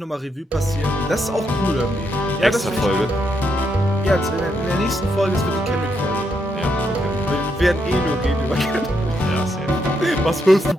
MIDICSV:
0, 0, Header, 1, 6, 480
1, 0, Start_track
1, 0, Key_signature, 1, "major"
1, 0, Tempo, 321371
1, 787, Time_signature, 4, 2, 24, 8
1, 16007, End_track
2, 0, Start_track
2, 0, Title_t, "Flute"
2, 0, Program_c, 0, 73
2, 15939, Note_on_c, 0, 74, 76
2, 16007, Note_off_c, 0, 74, 0
2, 16007, End_track
3, 0, Start_track
3, 0, Title_t, "Transistor combo organ"
3, 0, Program_c, 1, 18
3, 1246, Note_on_c, 1, 59, 75
3, 1254, Note_on_c, 1, 62, 81
3, 1254, Note_on_c, 1, 67, 92
3, 1592, Note_off_c, 1, 59, 0
3, 1596, Note_off_c, 1, 62, 0
3, 1596, Note_off_c, 1, 67, 0
3, 2215, Note_on_c, 1, 59, 81
3, 2224, Note_on_c, 1, 62, 66
3, 2225, Note_on_c, 1, 67, 83
3, 2556, Note_off_c, 1, 59, 0
3, 2561, Note_off_c, 1, 62, 0
3, 2562, Note_off_c, 1, 67, 0
3, 3167, Note_on_c, 1, 59, 84
3, 3172, Note_on_c, 1, 62, 80
3, 3177, Note_on_c, 1, 67, 91
3, 3512, Note_off_c, 1, 59, 0
3, 3514, Note_off_c, 1, 62, 0
3, 3517, Note_off_c, 1, 67, 0
3, 4131, Note_on_c, 1, 59, 82
3, 4135, Note_on_c, 1, 62, 74
3, 4143, Note_on_c, 1, 66, 89
3, 4474, Note_off_c, 1, 59, 0
3, 4476, Note_off_c, 1, 62, 0
3, 4480, Note_off_c, 1, 66, 0
3, 5102, Note_on_c, 1, 60, 79
3, 5109, Note_on_c, 1, 64, 78
3, 5116, Note_on_c, 1, 67, 99
3, 5440, Note_off_c, 1, 60, 0
3, 5443, Note_off_c, 1, 64, 0
3, 5447, Note_off_c, 1, 67, 0
3, 6066, Note_on_c, 1, 60, 77
3, 6075, Note_on_c, 1, 64, 70
3, 6080, Note_on_c, 1, 66, 91
3, 6402, Note_off_c, 1, 60, 0
3, 6407, Note_off_c, 1, 64, 0
3, 6409, Note_off_c, 1, 66, 0
3, 7024, Note_on_c, 1, 60, 86
3, 7025, Note_on_c, 1, 64, 82
3, 7032, Note_on_c, 1, 69, 92
3, 7361, Note_off_c, 1, 60, 0
3, 7362, Note_off_c, 1, 64, 0
3, 7365, Note_off_c, 1, 69, 0
3, 7972, Note_on_c, 1, 60, 79
3, 7983, Note_on_c, 1, 64, 67
3, 7985, Note_on_c, 1, 67, 77
3, 8315, Note_off_c, 1, 60, 0
3, 8321, Note_off_c, 1, 64, 0
3, 8322, Note_off_c, 1, 67, 0
3, 8939, Note_on_c, 1, 59, 87
3, 8949, Note_on_c, 1, 62, 77
3, 8951, Note_on_c, 1, 67, 86
3, 9279, Note_off_c, 1, 59, 0
3, 9284, Note_off_c, 1, 62, 0
3, 9285, Note_off_c, 1, 67, 0
3, 9897, Note_on_c, 1, 59, 77
3, 9900, Note_on_c, 1, 62, 70
3, 9905, Note_on_c, 1, 66, 93
3, 10238, Note_off_c, 1, 59, 0
3, 10239, Note_off_c, 1, 62, 0
3, 10242, Note_off_c, 1, 66, 0
3, 10853, Note_on_c, 1, 59, 78
3, 10858, Note_on_c, 1, 62, 83
3, 10865, Note_on_c, 1, 67, 92
3, 11196, Note_off_c, 1, 59, 0
3, 11199, Note_off_c, 1, 62, 0
3, 11202, Note_off_c, 1, 67, 0
3, 11812, Note_on_c, 1, 59, 80
3, 11818, Note_on_c, 1, 62, 72
3, 11826, Note_on_c, 1, 67, 88
3, 12155, Note_off_c, 1, 59, 0
3, 12159, Note_off_c, 1, 62, 0
3, 12163, Note_off_c, 1, 67, 0
3, 12783, Note_on_c, 1, 57, 82
3, 12787, Note_on_c, 1, 62, 81
3, 12794, Note_on_c, 1, 66, 94
3, 13121, Note_off_c, 1, 57, 0
3, 13123, Note_off_c, 1, 62, 0
3, 13126, Note_off_c, 1, 66, 0
3, 13732, Note_on_c, 1, 57, 72
3, 13740, Note_on_c, 1, 62, 68
3, 13743, Note_on_c, 1, 66, 88
3, 14076, Note_off_c, 1, 57, 0
3, 14080, Note_off_c, 1, 62, 0
3, 14081, Note_off_c, 1, 66, 0
3, 14456, Note_on_c, 1, 60, 99
3, 14458, Note_on_c, 1, 66, 97
3, 14461, Note_on_c, 1, 62, 88
3, 14614, Note_off_c, 1, 60, 0
3, 14615, Note_off_c, 1, 66, 0
3, 14617, Note_off_c, 1, 62, 0
3, 14701, Note_on_c, 1, 62, 96
3, 14703, Note_on_c, 1, 60, 91
3, 14705, Note_on_c, 1, 66, 85
3, 14857, Note_off_c, 1, 62, 0
3, 14858, Note_off_c, 1, 60, 0
3, 14859, Note_off_c, 1, 66, 0
3, 15171, Note_on_c, 1, 66, 74
3, 15174, Note_on_c, 1, 60, 74
3, 15178, Note_on_c, 1, 62, 86
3, 15331, Note_off_c, 1, 66, 0
3, 15333, Note_off_c, 1, 60, 0
3, 15336, Note_off_c, 1, 62, 0
3, 15904, Note_on_c, 1, 60, 95
3, 15909, Note_on_c, 1, 62, 83
3, 15910, Note_on_c, 1, 66, 85
3, 16007, Note_off_c, 1, 60, 0
3, 16007, Note_off_c, 1, 62, 0
3, 16007, Note_off_c, 1, 66, 0
3, 16007, End_track
4, 0, Start_track
4, 0, Title_t, "Trombone"
4, 0, Program_c, 2, 57
4, 780, Note_on_c, 2, 52, 84
4, 1263, Note_on_c, 2, 50, 80
4, 1285, Note_off_c, 2, 52, 0
4, 1739, Note_on_c, 2, 57, 89
4, 1761, Note_off_c, 2, 50, 0
4, 2209, Note_on_c, 2, 55, 83
4, 2232, Note_off_c, 2, 57, 0
4, 3171, Note_off_c, 2, 55, 0
4, 3180, Note_on_c, 2, 55, 95
4, 3654, Note_on_c, 2, 52, 91
4, 3677, Note_off_c, 2, 55, 0
4, 3894, Note_on_c, 2, 54, 100
4, 3916, Note_off_c, 2, 52, 0
4, 4136, Note_on_c, 2, 55, 93
4, 4159, Note_off_c, 2, 54, 0
4, 4364, Note_off_c, 2, 55, 0
4, 4373, Note_on_c, 2, 55, 97
4, 4483, Note_off_c, 2, 55, 0
4, 4629, Note_on_c, 2, 55, 98
4, 5116, Note_on_c, 2, 54, 87
4, 5138, Note_off_c, 2, 55, 0
4, 5339, Note_off_c, 2, 54, 0
4, 5348, Note_on_c, 2, 55, 95
4, 6071, Note_on_c, 2, 57, 99
4, 6093, Note_off_c, 2, 55, 0
4, 6536, Note_on_c, 2, 55, 98
4, 6559, Note_off_c, 2, 57, 0
4, 6791, Note_on_c, 2, 57, 96
4, 6814, Note_off_c, 2, 55, 0
4, 7024, Note_on_c, 2, 55, 91
4, 7046, Note_off_c, 2, 57, 0
4, 7266, Note_on_c, 2, 54, 90
4, 7289, Note_off_c, 2, 55, 0
4, 7513, Note_on_c, 2, 55, 91
4, 7536, Note_off_c, 2, 54, 0
4, 7985, Note_on_c, 2, 57, 97
4, 8007, Note_off_c, 2, 55, 0
4, 8227, Note_on_c, 2, 55, 101
4, 8249, Note_off_c, 2, 57, 0
4, 8462, Note_off_c, 2, 55, 0
4, 8471, Note_on_c, 2, 59, 108
4, 8937, Note_on_c, 2, 55, 104
4, 8959, Note_off_c, 2, 59, 0
4, 9409, Note_off_c, 2, 55, 0
4, 9418, Note_on_c, 2, 55, 92
4, 9902, Note_on_c, 2, 57, 99
4, 9925, Note_off_c, 2, 55, 0
4, 10382, Note_on_c, 2, 55, 100
4, 10404, Note_off_c, 2, 57, 0
4, 10941, Note_off_c, 2, 55, 0
4, 11338, Note_on_c, 2, 55, 93
4, 11584, Note_on_c, 2, 57, 104
4, 11606, Note_off_c, 2, 55, 0
4, 11816, Note_off_c, 2, 57, 0
4, 11825, Note_on_c, 2, 59, 98
4, 12311, Note_on_c, 2, 57, 95
4, 12333, Note_off_c, 2, 59, 0
4, 12684, Note_off_c, 2, 57, 0
4, 12690, Note_on_c, 2, 59, 65
4, 12793, Note_on_c, 2, 57, 97
4, 12815, Note_off_c, 2, 59, 0
4, 13265, Note_off_c, 2, 57, 0
4, 13274, Note_on_c, 2, 54, 87
4, 13513, Note_on_c, 2, 52, 90
4, 13536, Note_off_c, 2, 54, 0
4, 13735, Note_on_c, 2, 54, 88
4, 13758, Note_off_c, 2, 52, 0
4, 14200, Note_off_c, 2, 54, 0
4, 14209, Note_on_c, 2, 54, 84
4, 14664, Note_off_c, 2, 54, 0
4, 14699, Note_on_c, 2, 52, 85
4, 14809, Note_off_c, 2, 52, 0
4, 14918, Note_on_c, 2, 50, 78
4, 15601, Note_off_c, 2, 50, 0
4, 15658, Note_on_c, 2, 50, 86
4, 15891, Note_on_c, 2, 54, 85
4, 15914, Note_off_c, 2, 50, 0
4, 16007, Note_off_c, 2, 54, 0
4, 16007, End_track
5, 0, Start_track
5, 0, Title_t, "Upright bass"
5, 0, Program_c, 3, 32
5, 775, Note_on_c, 3, 31, 89
5, 1547, Note_off_c, 3, 31, 0
5, 1737, Note_on_c, 3, 38, 85
5, 2124, Note_off_c, 3, 38, 0
5, 2217, Note_on_c, 3, 35, 93
5, 2605, Note_off_c, 3, 35, 0
5, 2694, Note_on_c, 3, 31, 91
5, 3467, Note_off_c, 3, 31, 0
5, 3667, Note_on_c, 3, 38, 81
5, 4051, Note_off_c, 3, 38, 0
5, 4143, Note_on_c, 3, 35, 85
5, 4528, Note_off_c, 3, 35, 0
5, 4627, Note_on_c, 3, 36, 93
5, 5394, Note_off_c, 3, 36, 0
5, 5588, Note_on_c, 3, 43, 92
5, 5971, Note_off_c, 3, 43, 0
5, 6076, Note_on_c, 3, 40, 79
5, 6456, Note_off_c, 3, 40, 0
5, 6556, Note_on_c, 3, 36, 80
5, 7320, Note_off_c, 3, 36, 0
5, 7519, Note_on_c, 3, 43, 91
5, 7898, Note_off_c, 3, 43, 0
5, 7998, Note_on_c, 3, 40, 92
5, 8378, Note_off_c, 3, 40, 0
5, 8471, Note_on_c, 3, 31, 86
5, 9237, Note_off_c, 3, 31, 0
5, 9429, Note_on_c, 3, 38, 82
5, 9812, Note_off_c, 3, 38, 0
5, 9913, Note_on_c, 3, 35, 84
5, 10295, Note_off_c, 3, 35, 0
5, 10388, Note_on_c, 3, 31, 87
5, 11156, Note_off_c, 3, 31, 0
5, 11342, Note_on_c, 3, 38, 88
5, 11728, Note_off_c, 3, 38, 0
5, 11828, Note_on_c, 3, 35, 90
5, 12212, Note_off_c, 3, 35, 0
5, 12310, Note_on_c, 3, 38, 94
5, 13076, Note_off_c, 3, 38, 0
5, 13269, Note_on_c, 3, 33, 96
5, 13652, Note_off_c, 3, 33, 0
5, 13749, Note_on_c, 3, 42, 93
5, 14132, Note_off_c, 3, 42, 0
5, 14461, Note_on_c, 3, 38, 104
5, 14643, Note_off_c, 3, 38, 0
5, 14709, Note_on_c, 3, 38, 88
5, 14887, Note_off_c, 3, 38, 0
5, 15183, Note_on_c, 3, 38, 85
5, 15364, Note_off_c, 3, 38, 0
5, 15904, Note_on_c, 3, 38, 94
5, 16007, Note_off_c, 3, 38, 0
5, 16007, End_track
6, 0, Start_track
6, 0, Title_t, "Drums"
6, 771, Note_on_c, 9, 56, 104
6, 774, Note_on_c, 9, 74, 73
6, 921, Note_off_c, 9, 56, 0
6, 924, Note_off_c, 9, 74, 0
6, 1248, Note_on_c, 9, 63, 88
6, 1258, Note_on_c, 9, 56, 72
6, 1258, Note_on_c, 9, 73, 61
6, 1398, Note_off_c, 9, 63, 0
6, 1407, Note_off_c, 9, 56, 0
6, 1407, Note_off_c, 9, 73, 0
6, 1486, Note_on_c, 9, 63, 69
6, 1497, Note_on_c, 9, 73, 67
6, 1635, Note_off_c, 9, 63, 0
6, 1647, Note_off_c, 9, 73, 0
6, 1728, Note_on_c, 9, 56, 71
6, 1735, Note_on_c, 9, 74, 61
6, 1878, Note_off_c, 9, 56, 0
6, 1885, Note_off_c, 9, 74, 0
6, 2213, Note_on_c, 9, 63, 87
6, 2214, Note_on_c, 9, 56, 65
6, 2214, Note_on_c, 9, 66, 62
6, 2219, Note_on_c, 9, 73, 69
6, 2362, Note_off_c, 9, 63, 0
6, 2364, Note_off_c, 9, 56, 0
6, 2364, Note_off_c, 9, 66, 0
6, 2368, Note_off_c, 9, 73, 0
6, 2459, Note_on_c, 9, 73, 76
6, 2608, Note_off_c, 9, 73, 0
6, 2690, Note_on_c, 9, 74, 73
6, 2693, Note_on_c, 9, 56, 106
6, 2839, Note_off_c, 9, 74, 0
6, 2842, Note_off_c, 9, 56, 0
6, 2934, Note_on_c, 9, 64, 62
6, 3084, Note_off_c, 9, 64, 0
6, 3174, Note_on_c, 9, 73, 67
6, 3177, Note_on_c, 9, 63, 83
6, 3187, Note_on_c, 9, 56, 73
6, 3323, Note_off_c, 9, 73, 0
6, 3326, Note_off_c, 9, 63, 0
6, 3337, Note_off_c, 9, 56, 0
6, 3413, Note_on_c, 9, 63, 64
6, 3417, Note_on_c, 9, 73, 63
6, 3562, Note_off_c, 9, 63, 0
6, 3566, Note_off_c, 9, 73, 0
6, 3651, Note_on_c, 9, 74, 65
6, 3659, Note_on_c, 9, 56, 84
6, 3800, Note_off_c, 9, 74, 0
6, 3809, Note_off_c, 9, 56, 0
6, 4133, Note_on_c, 9, 73, 67
6, 4139, Note_on_c, 9, 63, 86
6, 4139, Note_on_c, 9, 64, 85
6, 4142, Note_on_c, 9, 56, 64
6, 4142, Note_on_c, 9, 66, 59
6, 4282, Note_off_c, 9, 73, 0
6, 4288, Note_off_c, 9, 63, 0
6, 4288, Note_off_c, 9, 64, 0
6, 4292, Note_off_c, 9, 56, 0
6, 4292, Note_off_c, 9, 66, 0
6, 4376, Note_on_c, 9, 73, 74
6, 4525, Note_off_c, 9, 73, 0
6, 4619, Note_on_c, 9, 56, 103
6, 4619, Note_on_c, 9, 74, 73
6, 4768, Note_off_c, 9, 56, 0
6, 4768, Note_off_c, 9, 74, 0
6, 5096, Note_on_c, 9, 63, 83
6, 5101, Note_on_c, 9, 73, 66
6, 5105, Note_on_c, 9, 56, 67
6, 5245, Note_off_c, 9, 63, 0
6, 5251, Note_off_c, 9, 73, 0
6, 5254, Note_off_c, 9, 56, 0
6, 5340, Note_on_c, 9, 73, 65
6, 5490, Note_off_c, 9, 73, 0
6, 5579, Note_on_c, 9, 74, 60
6, 5586, Note_on_c, 9, 56, 75
6, 5728, Note_off_c, 9, 74, 0
6, 5735, Note_off_c, 9, 56, 0
6, 6064, Note_on_c, 9, 73, 69
6, 6068, Note_on_c, 9, 56, 62
6, 6069, Note_on_c, 9, 63, 89
6, 6214, Note_off_c, 9, 73, 0
6, 6217, Note_off_c, 9, 56, 0
6, 6219, Note_off_c, 9, 63, 0
6, 6303, Note_on_c, 9, 73, 76
6, 6452, Note_off_c, 9, 73, 0
6, 6544, Note_on_c, 9, 74, 66
6, 6549, Note_on_c, 9, 56, 100
6, 6693, Note_off_c, 9, 74, 0
6, 6699, Note_off_c, 9, 56, 0
6, 6792, Note_on_c, 9, 64, 67
6, 6941, Note_off_c, 9, 64, 0
6, 7023, Note_on_c, 9, 73, 65
6, 7026, Note_on_c, 9, 63, 81
6, 7034, Note_on_c, 9, 56, 62
6, 7173, Note_off_c, 9, 73, 0
6, 7175, Note_off_c, 9, 63, 0
6, 7184, Note_off_c, 9, 56, 0
6, 7260, Note_on_c, 9, 73, 62
6, 7261, Note_on_c, 9, 63, 70
6, 7410, Note_off_c, 9, 73, 0
6, 7411, Note_off_c, 9, 63, 0
6, 7509, Note_on_c, 9, 74, 66
6, 7511, Note_on_c, 9, 56, 81
6, 7658, Note_off_c, 9, 74, 0
6, 7660, Note_off_c, 9, 56, 0
6, 7985, Note_on_c, 9, 63, 87
6, 7985, Note_on_c, 9, 64, 81
6, 7988, Note_on_c, 9, 56, 67
6, 7988, Note_on_c, 9, 66, 69
6, 7988, Note_on_c, 9, 73, 69
6, 8134, Note_off_c, 9, 63, 0
6, 8134, Note_off_c, 9, 64, 0
6, 8137, Note_off_c, 9, 56, 0
6, 8137, Note_off_c, 9, 66, 0
6, 8137, Note_off_c, 9, 73, 0
6, 8221, Note_on_c, 9, 73, 78
6, 8371, Note_off_c, 9, 73, 0
6, 8458, Note_on_c, 9, 74, 66
6, 8463, Note_on_c, 9, 56, 104
6, 8608, Note_off_c, 9, 74, 0
6, 8613, Note_off_c, 9, 56, 0
6, 8938, Note_on_c, 9, 73, 68
6, 8946, Note_on_c, 9, 56, 68
6, 8951, Note_on_c, 9, 63, 82
6, 9087, Note_off_c, 9, 73, 0
6, 9095, Note_off_c, 9, 56, 0
6, 9101, Note_off_c, 9, 63, 0
6, 9180, Note_on_c, 9, 73, 63
6, 9329, Note_off_c, 9, 73, 0
6, 9422, Note_on_c, 9, 74, 62
6, 9424, Note_on_c, 9, 56, 77
6, 9571, Note_off_c, 9, 74, 0
6, 9574, Note_off_c, 9, 56, 0
6, 9900, Note_on_c, 9, 73, 76
6, 9901, Note_on_c, 9, 63, 90
6, 9910, Note_on_c, 9, 56, 67
6, 10049, Note_off_c, 9, 73, 0
6, 10051, Note_off_c, 9, 63, 0
6, 10059, Note_off_c, 9, 56, 0
6, 10143, Note_on_c, 9, 73, 72
6, 10293, Note_off_c, 9, 73, 0
6, 10379, Note_on_c, 9, 74, 73
6, 10382, Note_on_c, 9, 56, 104
6, 10528, Note_off_c, 9, 74, 0
6, 10531, Note_off_c, 9, 56, 0
6, 10627, Note_on_c, 9, 64, 68
6, 10776, Note_off_c, 9, 64, 0
6, 10862, Note_on_c, 9, 73, 66
6, 10865, Note_on_c, 9, 63, 87
6, 10867, Note_on_c, 9, 56, 67
6, 11012, Note_off_c, 9, 73, 0
6, 11014, Note_off_c, 9, 63, 0
6, 11017, Note_off_c, 9, 56, 0
6, 11100, Note_on_c, 9, 73, 70
6, 11250, Note_off_c, 9, 73, 0
6, 11341, Note_on_c, 9, 74, 65
6, 11343, Note_on_c, 9, 56, 77
6, 11490, Note_off_c, 9, 74, 0
6, 11492, Note_off_c, 9, 56, 0
6, 11815, Note_on_c, 9, 63, 81
6, 11815, Note_on_c, 9, 64, 82
6, 11816, Note_on_c, 9, 73, 70
6, 11832, Note_on_c, 9, 56, 65
6, 11832, Note_on_c, 9, 66, 74
6, 11965, Note_off_c, 9, 63, 0
6, 11965, Note_off_c, 9, 64, 0
6, 11965, Note_off_c, 9, 73, 0
6, 11981, Note_off_c, 9, 56, 0
6, 11981, Note_off_c, 9, 66, 0
6, 12056, Note_on_c, 9, 73, 72
6, 12205, Note_off_c, 9, 73, 0
6, 12294, Note_on_c, 9, 74, 69
6, 12306, Note_on_c, 9, 56, 100
6, 12443, Note_off_c, 9, 74, 0
6, 12455, Note_off_c, 9, 56, 0
6, 12778, Note_on_c, 9, 63, 90
6, 12783, Note_on_c, 9, 73, 61
6, 12792, Note_on_c, 9, 56, 70
6, 12927, Note_off_c, 9, 63, 0
6, 12932, Note_off_c, 9, 73, 0
6, 12941, Note_off_c, 9, 56, 0
6, 13028, Note_on_c, 9, 73, 65
6, 13177, Note_off_c, 9, 73, 0
6, 13266, Note_on_c, 9, 74, 72
6, 13273, Note_on_c, 9, 56, 74
6, 13415, Note_off_c, 9, 74, 0
6, 13423, Note_off_c, 9, 56, 0
6, 13740, Note_on_c, 9, 73, 73
6, 13746, Note_on_c, 9, 63, 89
6, 13758, Note_on_c, 9, 56, 59
6, 13889, Note_off_c, 9, 73, 0
6, 13895, Note_off_c, 9, 63, 0
6, 13907, Note_off_c, 9, 56, 0
6, 13984, Note_on_c, 9, 73, 73
6, 14133, Note_off_c, 9, 73, 0
6, 14454, Note_on_c, 9, 63, 101
6, 14461, Note_on_c, 9, 74, 88
6, 14469, Note_on_c, 9, 65, 99
6, 14604, Note_off_c, 9, 63, 0
6, 14610, Note_off_c, 9, 74, 0
6, 14619, Note_off_c, 9, 65, 0
6, 14706, Note_on_c, 9, 63, 98
6, 14706, Note_on_c, 9, 74, 89
6, 14719, Note_on_c, 9, 65, 104
6, 14855, Note_off_c, 9, 63, 0
6, 14856, Note_off_c, 9, 74, 0
6, 14869, Note_off_c, 9, 65, 0
6, 15182, Note_on_c, 9, 63, 94
6, 15194, Note_on_c, 9, 74, 97
6, 15195, Note_on_c, 9, 65, 92
6, 15331, Note_off_c, 9, 63, 0
6, 15343, Note_off_c, 9, 74, 0
6, 15345, Note_off_c, 9, 65, 0
6, 15902, Note_on_c, 9, 63, 104
6, 15908, Note_on_c, 9, 65, 90
6, 15916, Note_on_c, 9, 74, 101
6, 16007, Note_off_c, 9, 63, 0
6, 16007, Note_off_c, 9, 65, 0
6, 16007, Note_off_c, 9, 74, 0
6, 16007, End_track
0, 0, End_of_file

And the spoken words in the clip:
nochmal Revue passieren. Das ist auch cool irgendwie. Ja, Extra Folge. cool. Ja, in der, in der nächsten Folge ist für die Kendrick-Folge. Ja, okay. Weil wir werden eh nur reden über Kendrick. Ja, safe. Was hörst du